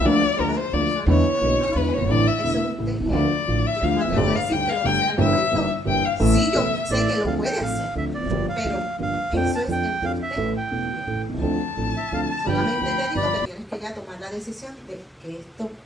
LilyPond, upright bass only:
\new Staff \with { instrumentName = "Upright bass" } { \clef bass \time 3/4 \key d \minor \tempo 4 = 174 d,16. r8 r32 d,16. r8 r32 d,16. r8 r32 | e,16. r8 r32 b,,16. r8 r32 e,16. r16 fis,,32 g,,32 gis,,32 | a,,16. r8 r32 e,,16. r8 r32 a,,16. r16 b,,32 c,32 cis,32 | d,16. r8 r32 a,,16. r8 r32 d,16. r16 e,,32 f,,32 fis,,32 |
g,,16. r8 r32 d,16. r8 r32 g,,16. r8 r32 | g,,16. r8 r32 g,,16. r8 r32 g,,16. r8 r32 | a,,16. r8 r32 e,,16. r8 r32 a,,16. r8 r32 | d,16. r8 r32 a,,16. r8 r32 d,16. r16 e,,32 f,,32 fis,,32 |
g,,16. r8 r32 d,16. r8 r32 g,,16. r8 r32 | f,16. r8 r32 f,16. r8 r32 f,16. r8 r32 | a,,16. r8 r32 e,,16. r8 r32 a,,16. r16 b,,32 c,32 cis,32 | d,16. r8 r32 a,,16. r8 r32 d,16. r8 r32 |
g,,16. r8 r32 d,16. r8 r32 g,,16. r16 fis,,32 g,,32 r32 | }